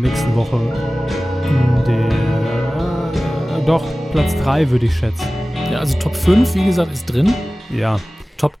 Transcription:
<<
  \new Staff \with { instrumentName = "Tonewheel organ" } { \time 12/8 \key b \mixolydian \tempo 4. = 58 r4 <ais' b'>2. a'8 fis'8 d'8 b8 | r1. | }
  \new Staff \with { instrumentName = "Tonewheel organ" } { \clef bass \time 12/8 \key b \mixolydian <dis a cis'>1. | <fis gis d'>8 r2 <fis gis d'>8 r2. | }
  \new Staff \with { instrumentName = "Clean electric guitar" } { \time 12/8 \key b \mixolydian <b, dis a cis'>8 r4 <dis a cis'>8 <b, dis a cis'>8 r8 <b, dis a cis'>8 <dis a cis'>8 r8 <dis a cis'>8 r4 | <e gis d' fis'>8 r4 <gis d' fis'>8 <e gis d' fis'>8 r8 <e gis d' fis'>8 <gis d' fis'>8 r8 <gis d' fis'>8 r4 | }
  \new Staff \with { instrumentName = "Upright bass" } { \clef bass \time 12/8 \key b \mixolydian b,,4 b,,8 fis,4 b,,8 b,,4. b,4. | e,4 e,8 b,,4 e,8 e,4. e4. | }
  \new DrumStaff \with { instrumentName = "Drums" } \drummode { \time 12/8 <bd cymr>8 cymr8 cymr8 <cymr sn>8 cymr8 <bd cymr>8 <bd cymr>8 cymr8 <bd cymr>8 <cymr sn>8 cymr8 <cymr sn>8 | <bd cymr>8 cymr8 cymr8 <cymr sn>8 cymr8 cymr8 <bd cymr>8 cymr8 cymr8 <cymr sn>8 cymr8 <cymr sn>8 | }
>>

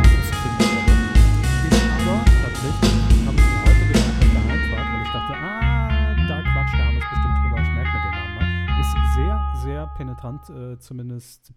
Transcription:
<<
  \new Staff \with { instrumentName = "Clean electric guitar" } { \time 4/4 \key ges \lydian \tempo 4 = 108 bes'8 aes'8 aes'8 ges'8 aes'8 ges'8 ges'8 aes'8 | bes'8 aes'4 ges'8 aes'8 f'8 ges'8 aes'8 | bes'8 aes'8 aes'8 ges'8 aes'8 f'8 f'8 aes'8 | bes'8 aes'4 ges'8 aes'8 f'8 f'8 aes'8 |
aes'2. r4 | }
  \new Staff \with { instrumentName = "Fingered electric bass" } { \clef bass \time 4/4 \key ges \lydian ges,,2 aes,,8 c,8 bes,,8 f,,8 | ges,,8 r16 ges,,16 aes,,8 bes,,8 ges,,8 aes,,8 bes,,8 des,8~ | des,2 c,8 des,8 f,8 c,8 | des,8 r16 des,16 des,8 ees,4. f,8 des,8 |
des,1 | }
  \new DrumStaff \with { instrumentName = "Drums" } \drummode { \time 4/4 <hh bd>8 hh8 <hh sn>8 <hh bd>8 <hh bd>8 hh8 <hh sn>8 hh8 | <hh bd>8 hh8 <hh sn>8 <hh bd>8 <hh bd>8 <hh bd>8 <hh sn>8 <hh bd>8 | r4 r4 r4 r4 | r4 r4 r4 r4 |
r4 r4 r4 r4 | }
>>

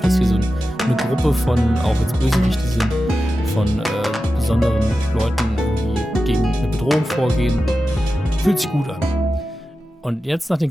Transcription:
<<
  \new Staff \with { instrumentName = "Nylon-string guitar" } { \time 4/4 \key cis \minor \tempo 4 = 157 fis8. gis4~ gis16 a8 b4. | b8. gis4~ gis16 fis8 gis4 dis8 | gis'8. a'4~ a'16 b'8 cis''4. | cis''8. b'4.~ b'16 a'4 gis'8 |
fis'8. gis'4~ gis'16 a'8 bis'4. | bis'8. gis'4~ gis'16 fis'8 gis'4 e'8 | r1 | }
  \new Staff \with { instrumentName = "Synth keys" } { \time 4/4 \key cis \minor r1 | r1 | <b cis' e' b'>1~ | <b cis' e' b'>2~ <b cis' e' b'>8 <b cis' e' b'>4. |
<gis bis dis' gis'>1~ | <gis bis dis' gis'>2.~ <gis bis dis' gis'>8 <gis b cis' e'>8 | r1 | }
  \new Staff \with { instrumentName = "Analog synth pad" } { \clef bass \time 4/4 \key cis \minor <dis fis b fis'>1~ | <dis fis b fis'>1 | <cis e b e'>1~ | <cis e b e'>1 |
<bis, dis dis'>1~ | <bis, dis dis'>2.~ <bis, dis dis'>8 <b, e gis cis'>8 | r1 | }
  \new Staff \with { instrumentName = "808-style bass" } { \clef bass \time 4/4 \key cis \minor b,,4~ b,,16 cis,16 b,,16 r4 r16 b,,8. dis,16~ | dis,8. b,,8 b,16 b,,2~ b,,8 | cis,4 gis,16. cis,16. r4 r16 cis,8. cis,16~ | cis,8. cis,2. r16 |
gis,,4~ gis,,16 a,,16 gis,,16 r4 r16 gis,,8. bis,,16~ | bis,,8. gis,,8 gis,16 gis,,8 r4. cis,8~ | cis,8 r2. r8 | }
  \new DrumStaff \with { instrumentName = "Drums" } \drummode { \time 4/4 hh8 hh8 hh8 hh8 <hc hh>8 hc8 hh8 hh8 | hh8 hho8 \tuplet 3/2 { hh16 r16 r16 hh16 hh16 hh16 } <hc hh>16 ss16 hh32 hh32 hh32 hh32 hh16 hc16 hh8 | cymc8 hh8 hh8 hh8 <hc hh>8 hc16 hc16 hh8 hh8 | hh8 hho8 hh8 <hh ss>8 <hc hh>8 hh8 hh8 hh8 |
hh8 hh8 hh8 hh8 <hc hh>8 hc8 hh8 hh8 | hh8 hho8 \tuplet 3/2 { hh16 r16 r16 hh16 hh16 hh16 } r4 r8 cymc8 | r4 r4 r4 r4 | }
>>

